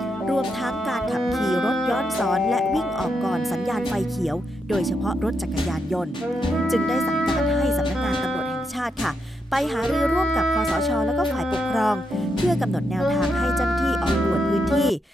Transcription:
0.00 0.67 A1 medium
0.00 1.26 G3 soft
0.00 0.23 A3 medium
0.00 1.28 B3 soft
0.00 1.30 C#4 soft
0.00 1.31 E4 soft
0.21 0.50 G3 medium
0.43 snare soft
0.43 hi-hat pedal soft
0.48 1.08 A3 medium
0.71 0.98 E2 soft
1.01 1.27 A2 soft
1.07 1.35 B3 medium
1.23 2.96 F3 soft
1.23 2.98 A3 soft
1.28 2.38 D2 medium
1.28 3.00 C4 soft
1.28 brush sweep soft
1.33 1.93 C4 medium
1.33 3.02 E4 soft
1.91 2.21 A3 medium
2.14 snare soft
2.14 hi-hat pedal soft
2.19 2.78 G3 medium
2.43 2.69 C2 soft
2.71 2.98 G#1 soft
2.77 3.05 A3 medium
2.99 3.82 G1 medium
2.99 4.71 F3 soft
2.99 4.71 A3 soft
2.99 4.70 B3 soft
2.99 4.71 D4 soft
2.99 brush sweep soft
2.99 snare soft
3.04 4.46 B3 medium
3.85 4.68 B1 medium
3.85 snare soft
3.85 hi-hat pedal soft
4.70 5.55 C2 medium
4.70 6.02 G3 soft
4.70 6.03 B3 medium
4.70 6.03 C4 medium
4.70 6.03 D4 medium
4.70 6.02 E4 medium
4.70 brush sweep soft
4.70 snare soft
5.56 6.40 D#2 medium
5.56 snare medium
5.56 hi-hat pedal medium
6.14 snare soft
6.20 6.52 B3 medium
6.42 7.25 E2 medium
6.42 6.94 E3 soft
6.42 6.94 G3 soft
6.42 6.94 B3 soft
6.42 6.94 C4 soft
6.42 6.95 D4 medium
6.42 brush sweep soft
6.42 snare soft
6.51 7.38 E4 medium
7.27 8.10 C2 medium
7.27 snare soft
7.27 hi-hat pedal soft
7.36 7.89 D4 medium
7.84 snare soft
7.94 8.70 C4 medium
8.12 8.95 G1 medium
8.12 brush sweep soft
8.12 snare soft
8.97 9.79 A#1 medium
8.97 snare medium
8.97 hi-hat pedal medium
9.55 snare soft
9.61 9.92 A#3 medium
9.82 10.64 C2 medium
9.82 brush sweep soft
9.82 snare soft
9.91 10.78 E4 medium
10.67 11.49 D2 medium
10.67 snare soft
10.67 hi-hat pedal soft
10.77 11.32 D4 medium
11.24 snare soft
11.30 12.12 C4 medium
11.52 12.34 A1 medium
11.52 brush sweep soft
11.52 snare soft
12.10 12.35 F3 medium
12.10 12.35 G3 medium
12.10 12.35 A3 medium
12.10 12.35 C4 medium
12.10 12.35 D4 medium
12.36 13.19 B1 medium
12.36 snare medium
12.36 hi-hat pedal soft
12.99 13.32 D4 medium
13.21 14.04 C2 medium
13.21 brush sweep soft
13.21 snare soft
13.30 14.16 F4 medium
14.06 14.89 D2 medium
14.06 14.59 F3 medium
14.06 14.59 G3 medium
14.06 14.59 A3 medium
14.06 14.59 C4 medium
14.06 14.59 G4 medium
14.06 snare medium
14.06 hi-hat pedal soft
14.14 14.67 E4 medium
14.64 kick medium
14.70 14.90 D4 medium

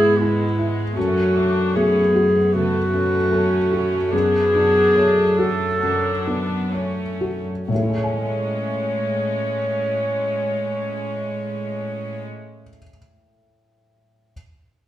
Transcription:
0.00 0.93 G#2 soft
0.00 0.96 G#2 soft
0.00 0.18 B3 soft
0.00 0.98 B3 soft
0.00 0.20 E4 soft
0.00 0.59 E4 soft
0.00 0.21 G#4 soft
0.00 0.22 G#4 medium
0.20 0.57 G#3 soft
0.20 0.95 B3 soft
0.20 0.69 E4 medium
0.20 0.81 G#4 soft
0.58 0.96 G#3 soft
0.58 0.97 E4 soft
0.96 7.45 F#2 soft
0.96 2.49 F#2 soft
0.96 1.74 A3 soft
0.96 1.34 C#4 soft
0.96 1.78 F#4 medium
1.36 1.99 C#4 soft
1.36 1.75 D4 soft
1.75 2.38 A3 soft
1.75 2.12 B3 soft
1.75 2.14 C#4 soft
1.75 2.55 G#4 medium
2.14 3.29 B3 soft
2.14 2.77 F#4 soft
2.53 3.17 C#3 soft
2.53 2.91 A3 soft
2.53 4.11 F#4 medium
2.92 4.10 A3 soft
2.92 3.56 C#4 soft
3.32 3.71 C#4 soft
3.32 3.96 A4 soft
3.72 4.12 C#4 soft
3.72 4.13 F#4 soft
4.12 5.78 F#2 soft
4.12 4.96 B3 soft
4.12 5.81 D4 soft
4.12 5.39 G#4 medium
4.55 5.22 D4 soft
4.96 5.37 A3 soft
4.96 5.65 C#5 soft
5.38 5.82 A3 soft
5.38 6.09 F#4 soft
5.38 6.73 A4 medium
5.82 7.67 F#2 soft
5.82 6.26 F#3 soft
5.82 6.72 D4 soft
6.26 6.73 B3 soft
6.26 7.02 D4 soft
6.72 7.45 A3 soft
6.72 7.45 C#4 soft
6.72 7.51 C#5 soft
7.21 7.70 F#4 soft
7.68 12.62 A2 soft
7.68 12.22 A2 soft
7.68 12.22 G#3 soft
7.68 12.22 C#4 soft
7.68 12.22 C#5 soft
7.75 12.69 A3 soft
7.83 12.76 E4 soft
7.89 12.83 G#4 soft
7.96 12.90 C#5 soft
8.03 12.97 G#5 soft

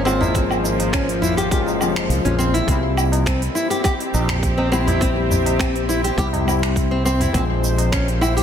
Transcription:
0.00 1.81 G#1 loud
0.00 1.83 F3 loud
0.00 2.68 F3 medium
0.00 0.05 G#3 medium
0.00 3.92 A#3 medium
0.00 2.69 C5 medium
0.05 0.31 G#3 medium
0.05 0.20 C4 loud
0.05 0.32 C#4 medium
0.05 0.32 F4 loud
0.05 cabasa medium
0.05 low woodblock medium
0.21 0.34 E4 medium
0.21 tabla na medium
0.21 tabla ge medium
0.21 cabasa soft
0.34 0.57 G#3 medium
0.34 0.44 C4 medium
0.34 0.58 C#4 medium
0.34 0.58 F4 medium
0.34 kick loud
0.34 open hi-hat medium
0.34 cabasa soft
0.51 cabasa soft
0.51 low woodblock medium
0.64 tabla tin medium
0.64 cabasa medium
0.80 open hi-hat soft
0.80 tabla na medium
0.80 cabasa soft
0.93 1.08 C#4 medium
0.93 finger snap medium
0.93 kick loud
0.93 open hi-hat medium
0.93 cabasa soft
1.09 open hi-hat soft
1.22 1.37 E4 medium
1.22 tabla ge medium
1.22 cabasa medium
1.37 1.50 G4 medium
1.37 open hi-hat soft
1.37 cabasa soft
1.51 1.77 G#3 medium
1.51 1.78 C#4 medium
1.51 1.78 F4 medium
1.51 1.60 G4 loud
1.51 kick medium
1.51 open hi-hat medium
1.51 cabasa soft
1.66 tabla na medium
1.66 cabasa soft
1.81 2.11 F1 loud
1.81 2.23 F3 loud
1.81 2.22 G#3 medium
1.81 2.22 C#4 medium
1.81 cabasa medium
1.81 low woodblock medium
1.96 finger snap medium
1.96 open hi-hat soft
1.96 cabasa soft
2.09 2.19 C#2 medium
2.09 open hi-hat medium
2.09 cabasa soft
2.25 2.60 A#1 medium
2.25 2.65 G#3 medium
2.25 2.38 C#4 medium
2.25 2.65 C#4 medium
2.25 2.66 F4 medium
2.25 open hi-hat soft
2.25 tabla tin soft
2.25 tabla ge medium
2.39 2.53 C4 medium
2.39 cabasa medium
2.54 2.67 E4 medium
2.54 open hi-hat soft
2.54 cabasa soft
2.67 3.47 C2 loud
2.67 4.68 G3 medium
2.67 7.34 C4 medium
2.67 2.77 C4 loud
2.67 4.69 C4 medium
2.67 kick loud
2.67 open hi-hat medium
2.67 cabasa soft
2.71 4.70 E4 loud
2.85 8.27 G4 medium
2.97 tabla tin medium
2.97 cabasa medium
2.97 low woodblock medium
3.12 open hi-hat soft
3.12 tabla na medium
3.12 cabasa soft
3.26 3.41 C4 medium
3.26 finger snap medium
3.26 kick loud
3.26 open hi-hat medium
3.26 cabasa soft
3.42 open hi-hat soft
3.55 3.70 E4 medium
3.55 cabasa medium
3.69 3.83 G4 medium
3.69 8.42 C5 medium
3.69 open hi-hat soft
3.69 cabasa soft
3.84 3.93 G4 loud
3.84 kick loud
3.84 open hi-hat medium
3.84 cabasa soft
3.84 low woodblock medium
4.00 8.42 E5 medium
4.00 open hi-hat soft
4.00 tabla tin medium
4.14 6.10 A#1 medium
4.14 tabla na medium
4.14 cabasa medium
4.29 finger snap medium
4.29 open hi-hat soft
4.29 tabla ge medium
4.29 cabasa soft
4.43 kick loud
4.43 open hi-hat medium
4.43 cabasa soft
4.58 4.71 C4 medium
4.58 tabla na medium
4.71 4.97 G3 loud
4.71 4.86 C4 loud
4.71 4.98 C4 medium
4.71 4.98 E4 loud
4.71 cabasa medium
4.71 low woodblock medium
4.87 5.01 E4 medium
4.87 open hi-hat soft
4.87 tabla na medium
4.87 tabla ge medium
4.87 cabasa soft
5.01 5.23 G3 medium
5.01 5.10 C4 loud
5.01 5.24 C4 medium
5.01 5.24 E4 medium
5.01 kick loud
5.01 open hi-hat medium
5.01 cabasa soft
5.31 tabla tin medium
5.31 tabla ge loud
5.31 cabasa medium
5.46 open hi-hat soft
5.46 tabla na medium
5.46 cabasa soft
5.59 5.74 C4 medium
5.59 finger snap medium
5.59 kick loud
5.59 open hi-hat medium
5.59 cabasa soft
5.59 low woodblock medium
5.76 open hi-hat soft
5.89 6.03 E4 medium
5.89 cabasa medium
6.04 6.16 G4 medium
6.04 open hi-hat soft
6.04 cabasa soft
6.18 7.26 C2 loud
6.18 6.43 G3 medium
6.18 6.44 C4 medium
6.18 6.44 E4 medium
6.18 6.27 G4 loud
6.18 kick loud
6.18 open hi-hat medium
6.18 cabasa soft
6.33 open hi-hat soft
6.33 tabla na medium
6.33 tabla ge medium
6.45 7.30 G3 loud
6.45 7.31 C4 medium
6.45 7.32 E4 loud
6.45 cabasa medium
6.45 low woodblock medium
6.63 finger snap medium
6.63 open hi-hat soft
6.63 cabasa soft
6.76 kick loud
6.76 open hi-hat medium
6.76 cabasa soft
6.91 7.04 C4 medium
7.05 7.20 C4 loud
7.05 cabasa medium
7.20 7.34 E4 medium
7.20 open hi-hat soft
7.20 tabla ge medium
7.20 cabasa soft
7.33 8.42 A#1 loud
7.33 8.42 F3 loud
7.33 8.42 G#3 medium
7.33 8.42 A#3 medium
7.33 7.43 C4 loud
7.33 kick loud
7.33 open hi-hat medium
7.33 cabasa soft
7.33 low woodblock medium
7.64 8.42 F3 medium
7.64 tabla tin medium
7.64 cabasa medium
7.78 open hi-hat soft
7.78 tabla na medium
7.78 cabasa soft
7.92 8.07 C#4 medium
7.92 finger snap medium
7.92 kick loud
7.92 open hi-hat medium
7.92 cabasa soft
8.08 open hi-hat soft
8.21 8.36 E4 medium
8.21 cabasa medium
8.21 low woodblock medium
8.37 8.42 G4 medium
8.37 open hi-hat soft
8.37 cabasa soft

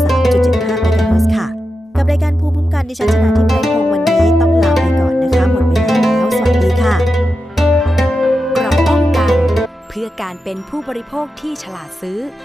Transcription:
0.00 0.57 E2 medium
0.00 0.12 D5 medium
0.09 0.25 C4 medium
0.09 0.28 C5 medium
0.25 0.51 B3 medium
0.25 0.57 B4 medium
0.53 0.59 A3 medium
0.53 1.11 A4 medium
0.61 0.68 A3 soft
0.69 0.76 A3 soft
0.77 0.83 A3 soft
0.82 1.04 E2 loud
0.82 0.91 A3 medium
0.92 0.98 A3 soft
0.99 1.06 A3 medium
1.11 1.32 E2 medium
1.95 2.82 E2 loud
3.01 3.07 G#3 medium
3.06 3.29 E2 loud
3.06 3.51 A3 medium
3.06 3.50 A4 medium
3.35 3.57 E2 medium
3.48 3.63 C4 medium
3.48 3.63 C5 medium
3.62 4.06 D4 medium
3.62 4.08 D5 medium
4.06 4.62 E4 loud
4.06 4.27 E5 medium
4.19 5.07 E2 loud
4.25 4.37 F5 medium
4.35 4.47 E5 medium
4.45 4.54 D5 medium
4.53 4.63 E5 medium
4.61 4.77 D4 medium
4.61 4.78 D5 medium
4.76 5.32 C4 medium
4.76 5.32 C5 medium
5.32 5.54 E2 medium
5.32 5.75 B3 medium
5.32 5.72 B4 medium
5.60 5.82 E2 medium
5.75 5.89 A3 medium
5.75 5.90 A4 medium
5.88 5.96 C4 medium
5.88 6.03 C5 medium
5.95 6.02 B3 medium
6.03 6.32 C4 medium
6.03 6.33 C5 medium
6.32 6.44 B3 medium
6.32 6.44 B4 medium
6.45 7.33 E2 medium
6.45 6.52 B3 medium
6.45 7.25 B4 medium
6.53 6.60 B3 soft
6.61 6.68 B3 soft
6.70 6.76 B3 soft
6.77 6.83 B3 soft
6.84 6.90 B3 soft
6.91 6.98 B3 soft
7.00 7.05 B3 soft
7.06 7.13 B3 soft
7.14 7.20 B3 soft
7.57 7.79 E2 loud
7.57 8.01 D4 medium
7.57 8.01 D5 medium
7.85 8.08 E2 medium
7.98 8.55 C4 medium
7.98 8.56 C5 medium
8.56 8.69 C4 medium
8.56 8.72 C5 medium
8.70 9.59 E2 medium
8.70 8.77 D4 loud
8.70 8.84 D5 medium
8.78 8.85 E4 medium
8.85 9.14 D4 medium
8.85 9.15 D5 medium
9.13 9.28 C4 medium
9.13 9.27 C5 medium
9.26 9.48 B3 medium
9.26 9.37 B4 medium
9.35 9.43 C5 medium
9.41 9.49 B4 medium
9.48 9.55 G#3 soft
9.48 9.57 B4 soft
9.55 9.66 A3 medium
9.55 9.66 A4 medium

